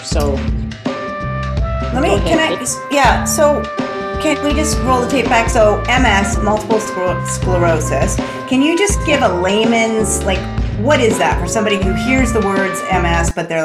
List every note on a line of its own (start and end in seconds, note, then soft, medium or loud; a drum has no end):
0.11 0.67 D2 loud
0.11 kick loud
0.11 ride medium
0.11 maracas medium
0.34 snare soft
0.34 maracas soft
0.48 kick medium
0.48 maracas soft
0.70 ride medium
0.70 maracas soft
0.85 1.61 D5 loud
0.85 snare loud
0.85 hi-hat pedal soft
0.85 ride medium
0.85 maracas medium
1.08 high conga medium
1.08 maracas soft
1.20 2.14 C2 medium
1.20 low conga medium
1.20 maracas soft
1.43 ride medium
1.43 maracas soft
1.57 1.97 E5 loud
1.57 kick medium
1.57 ride medium
1.57 maracas medium
1.80 snare soft
1.80 maracas soft
1.93 2.22 F3 medium
1.93 2.23 D4 medium
1.93 2.23 E4 medium
1.93 2.32 C5 medium
1.93 2.24 C5 medium
1.93 low conga medium
1.93 maracas soft
2.17 kick medium
2.17 snare soft
2.17 ride medium
2.17 high conga medium
2.17 maracas soft
2.31 2.71 D5 loud
2.31 snare loud
2.31 hi-hat pedal medium
2.31 ride medium
2.31 maracas medium
2.54 maracas soft
2.67 3.07 C5 medium
2.67 low conga medium
2.67 maracas soft
2.91 ride medium
2.91 maracas soft
3.04 3.60 D2 loud
3.04 5.24 D5 medium
3.04 kick loud
3.04 ride medium
3.04 maracas medium
3.27 maracas soft
3.41 maracas soft
3.63 ride medium
3.63 maracas soft
3.78 4.52 G4 loud
3.78 snare loud
3.78 hi-hat pedal soft
3.78 ride medium
3.78 maracas medium
4.01 high conga medium
4.01 maracas soft
4.14 4.48 E2 medium
4.14 low conga medium
4.14 maracas soft
4.36 ride medium
4.36 maracas soft
4.50 4.84 D2 loud
4.50 4.89 A4 loud
4.50 ride medium
4.50 maracas medium
4.73 kick medium
4.73 snare soft
4.73 maracas soft
4.85 5.21 E2 medium
4.85 5.15 F3 medium
4.85 5.15 D4 medium
4.85 5.16 E4 medium
4.85 5.24 G4 medium
4.85 5.16 C5 medium
4.85 low conga medium
4.85 maracas soft
5.10 snare soft
5.10 ride medium
5.10 high conga medium
5.10 maracas soft
5.24 5.58 G1 medium
5.24 5.93 F4 medium
5.24 5.63 C5 medium
5.24 snare loud
5.24 hi-hat pedal medium
5.24 ride medium
5.24 maracas medium
5.47 kick medium
5.47 maracas soft
5.60 5.94 A1 medium
5.60 6.00 D5 medium
5.60 low conga medium
5.60 maracas soft
5.84 ride medium
5.84 maracas soft
5.97 6.53 D2 loud
5.97 6.34 F5 loud
5.97 kick loud
5.97 ride medium
5.97 maracas medium
6.19 snare soft
6.19 maracas soft
6.32 6.78 G3 medium
6.32 6.79 E4 soft
6.32 6.80 F4 medium
6.32 6.80 C5 medium
6.32 6.50 D5 loud
6.32 kick medium
6.32 high conga soft
6.32 maracas soft
6.56 ride medium
6.56 high conga medium
6.56 maracas soft
6.71 7.40 C5 loud
6.71 snare loud
6.71 hi-hat pedal soft
6.71 ride medium
6.71 maracas medium
6.93 maracas soft
7.07 7.41 C2 medium
7.07 low conga medium
7.07 maracas soft
7.28 ride medium
7.28 maracas soft
7.42 8.12 B1 loud
7.42 7.88 A3 medium
7.42 7.89 C4 medium
7.42 7.89 D#4 medium
7.42 7.78 B4 loud
7.42 7.90 B4 medium
7.42 kick medium
7.42 ride medium
7.42 high conga soft
7.42 maracas medium
7.66 snare soft
7.66 maracas soft
7.80 8.15 C5 medium
7.80 low conga soft
7.80 maracas soft
8.02 kick medium
8.02 snare soft
8.02 ride medium
8.02 high conga medium
8.02 maracas soft
8.16 8.56 C5 medium
8.16 snare loud
8.16 hi-hat pedal medium
8.16 ride medium
8.16 maracas medium
8.39 maracas soft
8.52 8.92 B4 medium
8.52 low conga medium
8.52 maracas soft
8.76 ride medium
8.76 maracas soft
8.89 9.45 E2 loud
8.89 9.29 C5 medium
8.89 kick loud
8.89 ride medium
8.89 maracas medium
9.12 snare soft
9.12 maracas soft
9.26 9.66 A#4 medium
9.26 high conga soft
9.26 maracas soft
9.49 ride medium
9.49 high conga medium
9.49 maracas soft
9.63 10.73 G4 medium
9.63 snare loud
9.63 hi-hat pedal soft
9.63 ride medium
9.63 maracas medium
9.86 maracas soft
9.98 10.36 D2 loud
9.98 10.27 G3 medium
9.98 10.27 C#4 medium
9.98 10.28 F4 medium
9.98 10.28 A4 medium
9.98 low conga medium
9.98 maracas soft
10.21 ride medium
10.21 maracas soft
10.35 10.70 A1 loud
10.35 ride medium
10.35 high conga soft
10.35 maracas medium
10.58 kick medium
10.58 snare soft
10.58 maracas soft
10.72 11.06 A1 medium
10.72 low conga soft
10.72 maracas soft
10.95 ride medium
10.95 high conga medium
10.95 maracas soft
11.07 11.81 G3 medium
11.07 11.82 C#4 medium
11.07 11.82 F4 medium
11.07 11.83 A4 medium
11.07 11.43 B4 medium
11.07 snare loud
11.07 hi-hat pedal medium
11.07 ride medium
11.07 maracas medium
11.32 kick medium
11.32 maracas soft
11.41 11.48 C5 medium
11.45 11.84 C#5 medium
11.45 low conga medium
11.45 maracas medium
11.69 ride medium
11.69 maracas soft
11.82 12.38 D2 loud
11.82 12.20 F5 loud
11.82 kick loud
11.82 ride medium
11.82 maracas medium
12.05 snare soft
12.05 maracas soft
12.18 13.30 D5 loud
12.18 kick medium
12.18 high conga soft
12.18 maracas soft
12.41 ride medium
12.41 high conga medium
12.41 maracas soft
12.56 snare loud
12.56 hi-hat pedal medium
12.56 ride medium
12.56 maracas medium
12.79 maracas medium
12.90 13.31 C2 medium
12.90 13.31 F3 medium
12.90 13.31 C4 medium
12.90 13.31 E4 medium
12.90 13.31 G4 medium
12.90 low conga medium
12.90 maracas medium
13.14 ride medium
13.14 maracas soft